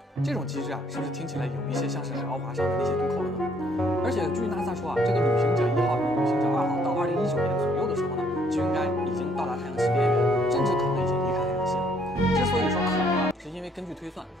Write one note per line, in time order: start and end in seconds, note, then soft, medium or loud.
0.17 0.49 C#3 soft
0.17 1.37 C#3 soft
0.38 1.39 A#3 soft
0.57 0.87 C#4 soft
0.57 0.87 F#4 soft
0.57 1.39 F#4 soft
0.57 0.87 A#4 soft
0.79 2.17 C#5 soft
0.96 1.26 C#4 soft
0.96 1.26 F#4 soft
0.96 1.27 A#4 soft
0.96 1.39 F#5 soft
1.17 1.39 A#4 soft
1.37 1.68 C#3 medium
1.37 2.59 C#3 medium
1.58 2.59 G#3 soft
1.76 2.07 C#4 soft
1.76 3.57 C#4 soft
1.76 2.07 F4 soft
1.76 2.06 B4 medium
1.98 2.59 B4 soft
2.16 2.47 C#4 soft
2.16 2.47 F4 soft
2.16 2.47 B4 soft
2.16 3.17 C#5 soft
2.38 2.59 F4 soft
2.57 3.77 F#2 soft
2.57 2.91 F#3 medium
2.57 2.66 A#4 medium
2.78 3.79 A#3 soft
2.78 3.17 G#4 medium
2.98 3.79 F#4 soft
2.98 3.06 F#5 soft
3.19 3.27 F#4 medium
3.19 3.79 C#5 soft
3.38 3.47 F4 soft
3.38 3.79 A#4 soft
3.38 3.46 F#5 soft
3.58 3.79 C#4 soft
3.58 3.96 D#4 soft
3.78 4.98 F#2 soft
3.78 4.11 F#3 medium
3.96 4.98 B3 soft
3.96 4.75 F4 medium
4.17 4.98 G#4 soft
4.17 4.26 G#5 soft
4.37 4.98 F5 soft
4.57 4.98 B4 soft
4.57 4.64 G#5 soft
4.76 4.98 F4 soft
4.96 5.77 A#2 medium
4.96 5.78 A#2 medium
4.96 5.05 A#4 medium
4.96 5.72 F#5 medium
5.15 5.78 C#4 soft
5.15 5.55 G#4 medium
5.36 5.78 A#4 soft
5.56 5.66 F#4 medium
5.56 6.75 F#5 soft
5.76 6.16 B2 soft
5.76 6.18 B2 soft
5.76 5.85 F4 medium
5.76 6.15 F#5 soft
5.96 6.16 D#4 medium
5.96 6.98 F#4 soft
5.96 6.18 G#4 soft
6.16 6.52 C#3 soft
6.16 6.95 C#3 soft
6.16 6.58 D#4 medium
6.16 6.56 F#5 soft
6.36 6.98 A#3 soft
6.56 6.66 F#3 medium
6.56 6.97 C#4 soft
6.56 7.16 C#5 soft
6.56 6.96 F#5 soft
6.76 7.19 F3 soft
6.76 6.98 F#5 soft
6.95 7.38 C#3 soft
6.95 7.15 F4 soft
6.95 7.02 G#5 soft
7.16 7.37 D#3 soft
7.16 7.25 G#4 soft
7.16 7.38 G#4 soft
7.16 7.76 C#5 soft
7.36 8.56 F#2 soft
7.36 7.70 F#3 soft
7.36 7.45 A#4 medium
7.56 8.58 A#3 soft
7.56 7.96 G#4 soft
7.76 8.59 C#5 soft
7.76 7.83 F#5 soft
7.97 8.06 F#4 medium
7.97 8.59 F#5 soft
8.16 8.35 F4 medium
8.16 8.59 A#4 soft
8.16 8.24 F#5 soft
8.36 8.75 D#4 medium
8.36 8.59 F#4 soft
8.57 9.78 F#2 soft
8.57 8.90 F#3 medium
8.75 9.78 G#3 soft
8.75 9.54 F4 medium
8.97 9.78 B4 soft
8.97 9.04 G#5 soft
9.17 9.78 F5 soft
9.35 9.78 G#4 soft
9.35 9.43 G#5 soft
9.57 9.78 F4 soft
9.76 10.18 A#2 medium
9.76 9.85 A#4 medium
9.76 10.13 F#5 medium
9.96 10.35 F#4 soft
9.96 10.37 G#4 medium
9.96 10.18 C#5 soft
10.16 10.58 B2 medium
10.16 10.57 F#5 medium
10.35 10.58 F#4 medium
10.35 10.58 F#4 soft
10.35 10.76 B4 soft
10.56 10.96 C#3 soft
10.56 10.98 C#3 medium
10.56 10.96 F4 medium
10.56 10.95 B5 soft
10.77 11.96 C#4 soft
10.77 10.99 B4 soft
10.96 12.17 F#2 soft
10.96 11.96 F#3 soft
10.96 11.96 F#4 soft
10.96 11.32 A#5 soft
11.18 12.36 F#3 soft
11.37 12.56 A#4 soft
11.37 11.43 B5 soft
11.58 12.76 C#5 soft
11.58 11.97 A#5 soft
11.78 12.96 F#4 soft
11.98 13.17 C#4 soft
11.98 12.17 G#5 soft
12.17 12.49 F#1 medium
12.17 12.49 F#2 medium
12.17 13.31 F#2 soft
12.17 12.36 A#4 medium
12.38 13.31 F#3 soft
12.38 12.78 G#4 medium
12.56 12.94 D#4 medium
12.56 13.31 A#4 soft
12.56 12.87 F#5 soft
12.77 12.97 F#4 medium
12.77 13.31 C#5 soft
12.97 13.31 C#4 medium
12.97 13.17 F4 medium
12.97 13.31 F#4 soft
12.97 13.27 F#5 soft
13.17 13.31 C#4 soft
13.17 13.31 D#4 medium